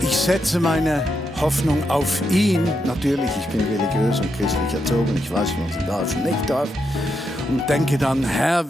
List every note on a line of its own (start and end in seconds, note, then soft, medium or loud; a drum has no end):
0.00 0.11 C2 medium
0.00 0.28 F#3 medium
0.00 0.28 C4 medium
0.00 0.10 C#4 medium
0.00 0.28 F4 medium
0.00 0.13 C5 loud
0.00 ride soft
0.11 0.42 A#1 medium
0.11 0.30 D#3 medium
0.11 0.30 G#3 medium
0.11 0.30 C#4 medium
0.11 0.30 F#4 medium
0.11 0.62 C#5 medium
0.11 ride medium
0.23 snare soft
0.32 snare soft
0.32 ride medium
0.43 0.74 G#1 medium
0.43 hi-hat pedal medium
0.63 0.74 D#3 medium
0.63 0.74 G#3 medium
0.63 0.74 C#4 medium
0.63 0.74 F#4 loud
0.63 0.75 F5 medium
0.63 ride medium
0.74 1.04 A#1 medium
0.74 0.96 F#5 medium
0.74 ride medium
0.98 1.67 D#5 loud
1.05 1.36 D#2 medium
1.05 1.24 C#3 medium
1.05 1.25 F#3 medium
1.05 1.25 C4 medium
1.05 1.25 F4 medium
1.05 ride medium
1.26 ride soft
1.36 1.68 C#2 medium
1.36 hi-hat pedal medium
1.36 ride medium
1.58 snare medium
1.58 ride medium
1.69 2.00 F2 medium
1.69 1.88 C#3 medium
1.69 1.88 F#3 medium
1.69 1.88 C4 medium
1.69 1.88 F4 medium
1.69 hi-hat pedal medium
1.69 ride medium
1.89 ride soft
2.00 2.31 F#2 medium
2.00 2.19 D3 medium
2.00 2.19 G3 medium
2.00 2.20 C4 medium
2.00 2.20 F4 medium
2.00 ride medium
2.21 2.49 D#3 medium
2.21 2.49 G#3 medium
2.21 2.49 C#4 medium
2.21 2.49 F#4 medium
2.21 snare soft
2.32 2.63 G#2 medium
2.32 ride medium
2.55 2.65 F4 medium
2.55 2.65 A#4 medium
2.55 2.65 C#5 medium
2.55 2.65 F5 medium
2.64 2.94 F2 medium
2.64 2.86 F#4 medium
2.64 2.85 C#5 medium
2.64 2.86 D#5 medium
2.64 2.85 F#5 medium
2.64 snare medium
2.64 hi-hat pedal medium
2.84 snare medium
2.95 3.14 F#2 medium
2.95 kick medium
2.95 crash medium
3.16 3.29 F#4 medium
3.16 3.28 B4 medium
3.16 3.28 C#5 medium
3.16 3.28 F#5 medium
3.16 muted upright bass stroke soft
3.27 3.58 E2 medium
3.27 3.48 G#4 medium
3.27 3.48 C#5 medium
3.27 3.48 E5 medium
3.27 3.48 G#5 medium
3.27 hi-hat pedal medium
3.27 ride medium
3.48 snare soft
3.58 3.88 A1 medium
3.58 3.77 D#3 medium
3.58 3.77 G#3 medium
3.58 3.77 C#4 medium
3.58 3.77 F#4 medium
3.58 hi-hat pedal medium
3.58 ride medium
3.79 3.91 G#4 medium
3.79 3.90 C#5 medium
3.79 3.91 E5 medium
3.79 3.90 G#5 loud
3.79 ride soft
3.89 4.20 C#2 medium
3.89 ride medium
3.93 4.12 A4 medium
3.93 4.12 E5 medium
3.93 4.12 F#5 medium
3.93 4.12 A5 medium
4.10 4.21 C#3 medium
4.10 4.21 F#3 medium
4.10 4.21 B3 medium
4.10 4.21 E4 medium
4.21 4.52 B1 loud
4.21 hi-hat pedal medium
4.21 ride medium
4.42 4.83 D#3 medium
4.42 4.83 G#3 medium
4.42 4.83 C#4 medium
4.42 4.83 F#4 medium
4.42 4.54 A4 medium
4.42 4.54 E5 medium
4.42 4.54 F#5 medium
4.42 4.54 A5 medium
4.42 ride medium
4.52 4.84 D2 medium
4.52 4.67 B4 medium
4.52 4.68 F#5 medium
4.52 4.68 G#5 medium
4.52 4.67 B5 medium
4.52 ride medium
4.74 snare medium
4.84 5.15 C#2 medium
4.84 5.03 B2 medium
4.84 5.03 E3 medium
4.84 5.03 A3 medium
4.84 5.04 D#4 medium
4.84 ride medium
5.05 snare medium
5.16 5.46 D#2 medium
5.16 hi-hat pedal medium
5.16 ride medium
5.35 5.47 D#3 medium
5.35 5.47 G#3 medium
5.35 5.47 C#4 medium
5.35 5.47 F#4 loud
5.35 5.68 G#5 loud
5.35 ride medium
5.47 5.78 E2 medium
5.47 hi-hat pedal medium
5.47 ride medium
5.68 6.10 E5 loud
5.68 ride soft
5.78 5.98 F#2 loud
5.78 ride medium
5.99 6.10 C#3 medium
5.99 6.10 F#3 medium
5.99 6.10 B3 medium
5.99 6.10 E4 medium
5.99 muted upright bass stroke soft
6.11 6.42 G#2 loud
6.11 hi-hat pedal medium
6.11 ride medium
6.15 6.33 F#5 medium
6.31 6.42 B2 medium
6.31 6.42 E3 medium
6.31 6.42 A3 medium
6.31 6.42 D#4 medium
6.31 6.62 G#5 loud
6.31 snare medium
6.31 ride medium
6.43 6.74 A2 medium
6.43 ride medium
6.64 snare medium
6.74 7.05 C#2 medium
6.74 7.06 G#5 medium
6.74 ride medium
6.94 7.35 E3 medium
6.94 7.36 A3 medium
6.94 7.36 D#4 medium
6.94 7.36 G#4 medium
7.05 7.37 D#2 medium
7.05 7.56 E5 medium
7.05 hi-hat pedal medium
7.05 ride medium
7.27 snare soft
7.27 ride medium
7.37 7.56 B1 medium
7.37 7.68 C#3 medium
7.37 7.68 F#3 medium
7.37 7.68 B3 medium
7.37 7.69 E4 medium
7.37 hi-hat pedal medium
7.37 ride medium
7.57 7.70 F#5 loud
7.57 muted upright bass stroke soft
7.57 ride soft
7.68 7.99 C#2 medium
7.68 7.88 C#3 medium
7.68 7.88 F#3 medium
7.68 7.88 B3 medium
7.68 7.88 E4 medium
7.68 ride medium
7.74 8.01 G#5 medium
8.00 8.31 B1 loud
8.00 hi-hat pedal medium
8.00 ride medium
8.13 snare soft
8.22 snare medium
8.22 ride medium
8.32 8.41 D#2 medium
8.32 8.41 D#3 medium
8.32 8.41 G#3 medium
8.32 8.41 C#4 medium
8.32 8.41 F#4 medium
8.32 ride medium